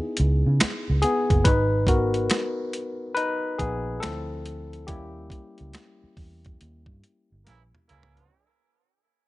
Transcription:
Already playing: B3 D#4 E4 G#4
0.17 C#2, closed hi-hat
0.46 C#3
0.60 finger snap, muted fingered electric bass stroke, snare, closed hi-hat
0.90 C#2
1.02 B3 G#4, closed hi-hat
1.30 F#1, kick, closed hi-hat
1.44 G#1 D#4 B4, kick, closed hi-hat
1.87 B3 F#4 A#4, kick, closed hi-hat
2.14 closed hi-hat
2.30 finger snap, snare, closed hi-hat
2.73 closed hi-hat
3.15 D#4 B4, closed hi-hat
3.58 A#1 B3 G#4, kick, closed hi-hat
4.00 F3 C4 E4 A4, finger snap, snare, closed hi-hat
4.05 D2
4.46 closed hi-hat
4.73 closed hi-hat
4.87 D#2 G3 A#3 C#4 E4 G4, kick, closed hi-hat
5.30 kick, closed hi-hat
5.58 C#2, closed hi-hat
5.74 finger snap, snare, closed hi-hat
6.04 muted fingered electric bass stroke
6.17 E2, kick, open hi-hat
6.45 kick, closed hi-hat
6.61 D#2, closed hi-hat
6.86 G2, kick
7.04 closed hi-hat
7.32 G1
7.45 A#1 C#3 E3 A#3 E4, snare, closed hi-hat
7.75 mid tom
7.88 C#2 C#3 E3 A#3 E4, closed hi-hat
8.03 floor tom
8.17 closed hi-hat

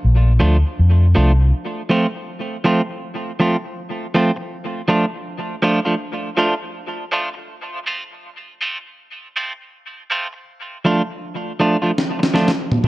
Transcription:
0.04 A#1
0.40 D2 F3 A3 D4 F4
0.79 F2
1.15 C2 F3 A3 D4 F4
1.89 F3 A3 C4 F4
2.64 F3 A3 C4 F4
3.40 F3 A3 C4 F4
4.14 F3 A3 C4 F4
4.36 muted clean electric guitar stroke
4.88 F3 A3 D4 F4
5.62 F3 A3 D4 F4
5.85 F3 A3 D4 F4
6.37 F3 A3 D4 F4
7.12 F3 A3 D4 F4
7.34 muted clean electric guitar stroke
7.86 F3 A3 C4 F4
8.61 F3 A3 C4 F4
9.36 F3 A3 C4 F4
10.10 F3 A3 C4 F4
10.33 muted clean electric guitar stroke
10.85 F3 A3 D4 F4
11.60 F3 A3 D4 F4
11.82 F3 A3 D4 F4
11.98 snare
12.19 muted clean electric guitar stroke, snare
12.34 F3 A3 D4 F4, snare
12.48 snare
12.72 mid tom
12.84 mid tom

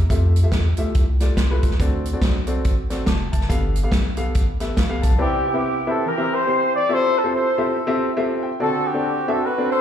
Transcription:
0.09 F2 A3 F4 G4 E5, kick, closed hi-hat
0.36 closed hi-hat
0.43 A3 F4 G4 E5
0.52 E2, kick, snare, closed hi-hat
0.77 D2 A3 F4 G4 E5, closed hi-hat
0.95 C2, kick, closed hi-hat
1.20 A3 F4 G4 D5, snare, closed hi-hat
1.37 C2 C6, kick, snare, closed hi-hat
1.50 A3 F4 G4 B4
1.63 C#2, kick, closed hi-hat
1.71 snare
1.79 D2 D3 C4 F#4 A4 D5, kick, closed hi-hat
2.05 closed hi-hat
2.13 C4 F#4 A4 D5
2.21 B1, kick, snare, closed hi-hat
2.47 C4 F#4 A4 D5, closed hi-hat
2.64 A1, kick, closed hi-hat
2.90 C4 F#4 A4 D5, snare, closed hi-hat
3.06 F1 A5 D6, kick, snare, closed hi-hat
3.32 F#1 E5 A5, kick, closed hi-hat
3.41 snare
3.49 G1 G2 B3 G4 A4 F5, kick, closed hi-hat
3.75 closed hi-hat
3.83 B3 G4 A4 F5
3.92 B1, kick, snare, closed hi-hat
4.17 B3 G4 A4 F5, closed hi-hat
4.35 A1, kick, closed hi-hat
4.60 B3 G4 A4 E5, snare, closed hi-hat
4.77 A#1 F5, kick, snare, closed hi-hat
4.89 B3 G4 A4 F5
5.02 B1 A5, kick, closed hi-hat
5.18 C3 B3 C4 E4 G4 B4 D5
5.46 B3 E4 G4
5.53 C4 E4 G4 B4 E5
5.87 C4 E4 G4 A4 B4 E5
6.05 E3 G4 A#4
6.18 C4 E4 G4 A#4 E5
6.31 G4 C5
6.47 C4 E4 G4 A#4 C5
6.75 D5
6.89 C4 E4 F4 G4 A4 C5 E5
7.17 A4
7.24 C4 F4 G4 A4 C5
7.33 E4 A4 C5
7.58 C4 F4 G4 A4 E5
7.87 C4 F4 G4 A4 E5
8.17 C4 F4 G4 A4 E5
8.43 G5
8.60 D3 C4 D4 F#4 A4 D5
8.85 C4 G4
8.94 C4 D4 F#4 A4 D5
9.27 C4 D4 F#4 A4 E5
9.45 F#4 B4
9.58 C4 D4 F#4 A4 D5
9.69 F#4 A4 C5

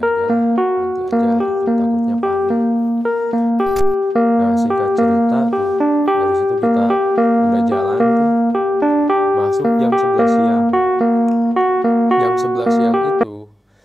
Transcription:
0.03 A#4
0.30 A#3
0.58 F#4
1.12 A#3
1.40 G4
1.68 A#3
2.23 G4
2.50 A#3
3.05 A#4
3.33 A#3
3.60 G4
4.15 A#3
4.70 G4
4.98 A#3
5.53 G4
5.80 D4
6.08 G4
6.63 A#3
6.90 G4
7.18 A#3
7.72 G4
8.00 A#3
8.55 G4
8.82 D4
9.10 G4
9.64 A#3
9.92 G4
10.19 A#3
10.73 F#4
11.01 A#3
11.56 F#4
11.84 A#3
12.11 F#4
12.66 A#3
12.94 G4

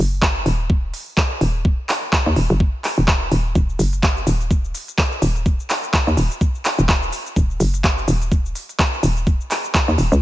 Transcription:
0.00 F#1
0.22 kick, clap
0.46 D#1, open hi-hat
0.70 kick
0.94 open hi-hat
1.17 kick, clap
1.41 D#1, open hi-hat
1.65 kick
1.89 clap, open hi-hat
2.13 kick, clap
2.26 D#2
2.36 D#1, open hi-hat
2.50 F#1
2.60 kick
2.84 clap, open hi-hat
2.98 D#1
3.08 kick, clap
3.32 D#1, open hi-hat
3.55 D#1, kick, closed hi-hat, shaker
3.69 shaker
3.79 F#1, open hi-hat, shaker
3.93 closed hi-hat, shaker
4.03 kick, clap, closed hi-hat, shaker
4.17 shaker
4.27 D#1, open hi-hat, shaker
4.41 closed hi-hat, shaker
4.51 kick, closed hi-hat, shaker
4.65 shaker
4.75 open hi-hat, shaker
4.88 closed hi-hat, shaker
4.98 kick, clap, closed hi-hat, shaker
5.05 closed hi-hat
5.12 shaker
5.22 D#1, open hi-hat, shaker
5.36 closed hi-hat, shaker
5.46 kick, closed hi-hat, shaker
5.60 shaker
5.70 clap, open hi-hat, shaker
5.83 closed hi-hat, shaker
5.93 kick, clap, closed hi-hat, shaker
6.07 D#2, shaker
6.17 D#1, open hi-hat, shaker
6.31 closed hi-hat, shaker
6.41 kick, closed hi-hat, shaker
6.55 shaker
6.65 clap, open hi-hat, shaker
6.79 D#1, closed hi-hat, shaker
6.89 kick, clap, closed hi-hat, shaker
6.96 closed hi-hat
7.03 shaker
7.13 open hi-hat, shaker
7.26 closed hi-hat, shaker
7.36 D#1, kick, closed hi-hat, shaker
7.50 shaker
7.60 F#1, open hi-hat, shaker
7.74 closed hi-hat, shaker
7.84 kick, clap, closed hi-hat, shaker
7.98 shaker
8.08 D#1, open hi-hat, shaker
8.22 closed hi-hat, shaker
8.32 kick, closed hi-hat, shaker
8.46 shaker
8.55 open hi-hat, shaker
8.69 closed hi-hat, shaker
8.79 kick, clap, closed hi-hat, shaker
8.86 closed hi-hat
8.93 shaker
9.03 D#1, open hi-hat, shaker
9.17 closed hi-hat, shaker
9.27 kick, closed hi-hat, shaker
9.41 shaker
9.51 clap, open hi-hat, shaker
9.64 closed hi-hat, shaker
9.74 kick, clap, closed hi-hat, shaker
9.88 D#2, shaker
9.98 D#1, open hi-hat, shaker
10.12 C#2, closed hi-hat, shaker

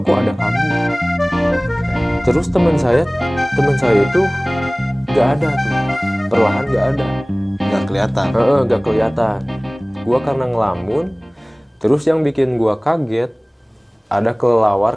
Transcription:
0.07 G2 C4 D#4 G4
0.38 A#1 F5
0.55 G5
0.70 D4 F4 A#4
0.88 F5
1.01 F2
1.19 D5
1.32 F2 D4 F4 A#4
1.51 C5
1.64 A#1 A#4
1.82 F5
1.95 D4 F4 A#4
2.27 F2
2.58 F2 D4 F4 A#4
2.90 F1 C5
3.05 D#5
3.19 C4 F4 G#4 F5
3.36 G5
3.52 C2
3.82 C2 C4 F4 G#4 F5
4.12 F1 G5
4.45 C4 F4 G#4 F5
4.60 F5
4.79 C2
5.08 C2 C4 F4 G#4
5.41 C2 F5
5.57 G5
5.71 C4 D#4 G4
5.88 F5
6.02 G2
6.19 D#5
6.34 G2 C4 D#4 G4 F5
6.66 C2 D#5
6.98 C4 D#4 G4
7.29 G2
7.60 G2 C4 D#4 G4
7.92 C2
8.24 C4 D#4 G4
8.39 C4 D#4 G4
8.55 G2
8.70 C4 D#4 G4
8.86 D#2 C4 D#4 G4
9.17 C2
9.48 C4 D#4 G4
9.64 C4 D#4 G4
9.81 G2
9.96 C4 D#4 G4
10.12 D#2 C4 D#4 G4
10.43 A#1
10.74 A#3 D4 F4
10.90 A#3 D4 F4
11.06 F2
11.21 A#3 D4 F4
11.37 D2 A#3 D4 F4
11.69 A#1
12.00 A#3 D4 F4
12.16 A#3 D4 F4
12.32 F2
12.47 A#3 D4 F4
12.63 D2 A#3 D4 F4

